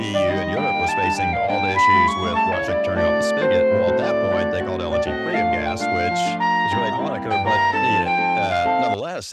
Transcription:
Already playing: nylon-string guitar G#2 G3 C4 D#4
0.13 nylon-string guitar D#3, recorder D5
0.29 nylon-string guitar G3 C4 D#4, recorder D#5
0.57 nylon-string guitar G3 A#3 D4, recorder G5
0.74 nylon-string guitar D#3
0.89 recorder A5
1.02 nylon-string guitar G3 A#3 D4
1.16 recorder G5
1.33 nylon-string guitar A#2, recorder F5
1.48 nylon-string guitar G3 A#3 D4, recorder G5
1.75 recorder B5
1.92 nylon-string guitar C#3 G3 A3 E4
2.08 recorder C#6
2.22 nylon-string guitar G3 A3 E4
2.35 recorder A5
2.52 nylon-string guitar C#3, recorder C#5
2.67 nylon-string guitar G3 A3 E4, recorder D5
2.95 nylon-string guitar A3 C4 F#4, recorder D5
3.11 nylon-string guitar D3
3.40 nylon-string guitar A3 C4 F#4, recorder C5
3.71 nylon-string guitar A2
3.86 nylon-string guitar A3 C4 F#4
4.01 recorder D5
4.31 nylon-string guitar D3 A3 C4 F#4
4.59 nylon-string guitar A3 C4 F#4
4.90 nylon-string guitar A2, recorder D5
5.05 nylon-string guitar A3 C4 F#4, recorder D#5
5.33 nylon-string guitar A3 D4 F4, recorder F5
5.50 nylon-string guitar A#2
5.66 recorder G5
5.79 nylon-string guitar A3 D4 F4, recorder F5
6.10 nylon-string guitar F3
6.25 nylon-string guitar A3 D4 F4
6.40 recorder A#5
6.70 nylon-string guitar C3 G3 A#3 E4
6.98 nylon-string guitar G3 A#3 E4
7.30 nylon-string guitar G2, recorder G5
7.45 nylon-string guitar G3 A#3 E4, recorder A#5
7.72 nylon-string guitar C4 D#4 A4, recorder A5
7.89 nylon-string guitar F3
8.06 recorder G5
8.18 nylon-string guitar C4 D#4 A4
8.49 nylon-string guitar C3, recorder F5
8.65 nylon-string guitar C4 D#4 A4

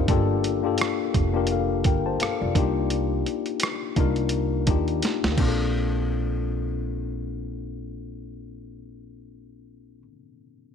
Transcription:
Already playing: tine electric piano D#4 F4 G4 A#4 D5
0.08 upright bass G1, tine electric piano A#3 D4 F4 G4 A4, kick, closed hi-hat
0.44 closed hi-hat
0.63 tine electric piano A#3 D4 F4 G4 A4
0.78 cross-stick, closed hi-hat
1.14 upright bass F1, kick, closed hi-hat
1.33 tine electric piano A#3 D4 F4 G4 A#4
1.47 closed hi-hat
1.51 tine electric piano A4 F5
1.84 upright bass G1, tine electric piano A#4 G5, kick, closed hi-hat
2.06 tine electric piano C5 A5
2.20 tine electric piano A4 F5, muted upright bass stroke, cross-stick, closed hi-hat
2.41 upright bass F1, tine electric piano F4 D5
2.55 upright bass C2, tine electric piano A#3 D4 D#4 F4 G4, kick, closed hi-hat
2.90 closed hi-hat
3.26 closed hi-hat
3.46 closed hi-hat
3.60 cross-stick, closed hi-hat
3.96 upright bass C2, tine electric piano A#3 D4 D#4 F4, kick, closed hi-hat
4.00 tine electric piano A#4
4.16 closed hi-hat
4.29 closed hi-hat
4.66 upright bass D#2, tine electric piano A#3 D4 D#4 F4 G4, kick, closed hi-hat
4.88 closed hi-hat
5.02 snare, closed hi-hat
5.24 upright bass D2, snare
5.32 tine electric piano A#3 C4
5.38 upright bass A#1, tine electric piano D4, kick, crash
5.43 tine electric piano F4
5.48 tine electric piano A4

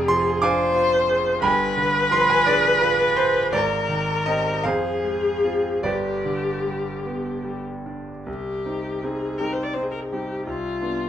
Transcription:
Already playing: grand piano F1 F2 C3 D5 F5 G#5, viola G#4
0.08 grand piano F3 C6
0.42 grand piano D4 F5 G#5 D6, viola C5
0.76 grand piano F4
1.10 grand piano G#4
1.41 grand piano G1 G2 G5 G#5 B5, viola B4
1.77 grand piano D3
2.11 grand piano F3 C6
2.20 grand piano B5
2.30 grand piano G#5
2.39 grand piano B5
2.46 grand piano D4 G#4 B4 D5
2.81 grand piano F4 B4
3.16 grand piano G#4 C5
3.52 grand piano G#1 G#2 D5, viola A#4
3.89 grand piano D#3
4.26 grand piano C4 G4 D#5
4.63 grand piano F2 G#4 C5 F5, viola G#4
5.04 grand piano G#3
5.45 grand piano C4 F4
5.83 grand piano G1 G2 G4 B4 D5
5.88 viola G4
6.25 grand piano D3
6.66 grand piano G3
7.06 grand piano B3
7.45 grand piano G3
7.86 grand piano D4
8.26 grand piano C2, viola G4
8.65 grand piano C4 D#4
9.04 grand piano G3 C4 D#4, viola G#4
9.38 grand piano G3 C4 D#4, viola A#4
9.52 viola C5
9.63 viola D5
9.73 grand piano C4 D#4, viola C5
9.82 viola G#4
9.91 viola A#4
10.01 viola G#4
10.12 grand piano G3 C4 D#4, viola G4
10.46 grand piano C2, viola F4
10.82 grand piano B3 D4

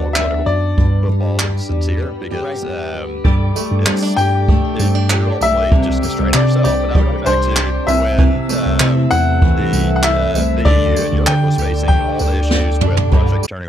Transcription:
Already playing: tine electric piano D2, steel-string acoustic guitar F#3 B3 D4 F#4, upright piano D5
0.13 steel-string acoustic guitar D4, upright piano E5, clap
0.46 tine electric piano F#2, steel-string acoustic guitar F#4, upright piano D5
0.78 steel-string acoustic guitar G2, tine electric piano G2, kick
1.08 tine electric piano G2, steel-string acoustic guitar G3
1.39 steel-string acoustic guitar G4, clap
1.69 tine electric piano E2, steel-string acoustic guitar G3
2.00 steel-string acoustic guitar B3
2.31 steel-string acoustic guitar G4
2.62 steel-string acoustic guitar B3
2.94 steel-string acoustic guitar G4
3.24 tine electric piano G2, five-string banjo G3, steel-string acoustic guitar G3, tonewheel organ A4 D5 G5 D6, kick
3.56 steel-string acoustic guitar A3, five-string banjo A3, tambourine
3.71 tine electric piano G2
3.86 tine electric piano G3, five-string banjo C4, steel-string acoustic guitar D4, clap
4.02 five-string banjo D4
4.16 tine electric piano G2, five-string banjo G4, steel-string acoustic guitar G4, upright piano G5, tambourine
4.48 five-string banjo A3, steel-string acoustic guitar A3, kick
4.79 tine electric piano G2, five-string banjo C4, steel-string acoustic guitar D4, tambourine
4.95 five-string banjo D4
5.10 five-string banjo G4, steel-string acoustic guitar G4, clap
5.41 tine electric piano B1, steel-string acoustic guitar A3, five-string banjo D4, upright piano E5, tambourine
5.71 tine electric piano C2, steel-string acoustic guitar C3, five-string banjo D3, tonewheel organ C5, kick
6.02 five-string banjo G3, steel-string acoustic guitar C4, tambourine
6.18 tine electric piano C2
6.33 tine electric piano C3, five-string banjo D4, steel-string acoustic guitar D4, upright piano D5, clap
6.64 tine electric piano C2, five-string banjo G4, steel-string acoustic guitar G4, upright piano D5, tambourine
6.95 five-string banjo G3, steel-string acoustic guitar G3, kick
7.26 tine electric piano C2, steel-string acoustic guitar D4, five-string banjo D4, upright piano C5, tambourine
7.56 steel-string acoustic guitar G4, five-string banjo G4, clap
7.87 tine electric piano C2, steel-string acoustic guitar C3, five-string banjo E3, upright piano E5, tonewheel organ E5 A5 E6, tambourine
8.18 steel-string acoustic guitar C3, five-string banjo E3, kick
8.49 steel-string acoustic guitar A3, five-string banjo A3, tambourine
8.65 tine electric piano C2
8.80 tine electric piano C3, five-string banjo C4, steel-string acoustic guitar E4, clap
9.11 tine electric piano E2, five-string banjo E4, steel-string acoustic guitar A4, upright piano F#5, tambourine
9.42 steel-string acoustic guitar E3, five-string banjo A3, kick
9.73 tine electric piano C2, five-string banjo C4, steel-string acoustic guitar E4, tambourine
9.96 upright piano F#5
10.03 five-string banjo E4, steel-string acoustic guitar A4, upright piano E5, clap
10.35 tine electric piano C2, steel-string acoustic guitar A3, five-string banjo C4, tambourine
10.65 tine electric piano D2, steel-string acoustic guitar D3, five-string banjo D3, tonewheel organ A4 D5 G5 D6, upright piano D5, kick
10.96 steel-string acoustic guitar G3, five-string banjo A3, tambourine
11.12 tine electric piano D2
11.27 tine electric piano D3, steel-string acoustic guitar D4, five-string banjo D4, upright piano G5, clap
11.58 tine electric piano D2, five-string banjo G4, steel-string acoustic guitar A4, tambourine
11.88 steel-string acoustic guitar G3, five-string banjo A3, upright piano G5, kick
12.19 tine electric piano D2, steel-string acoustic guitar D4, five-string banjo D4, tambourine
12.50 five-string banjo G4, steel-string acoustic guitar A4, snare
12.81 tine electric piano F#2, five-string banjo D4, mid tom
12.97 floor tom
13.12 tine electric piano G2, five-string banjo D3, steel-string acoustic guitar G3, kick
13.43 steel-string acoustic guitar A3, tambourine

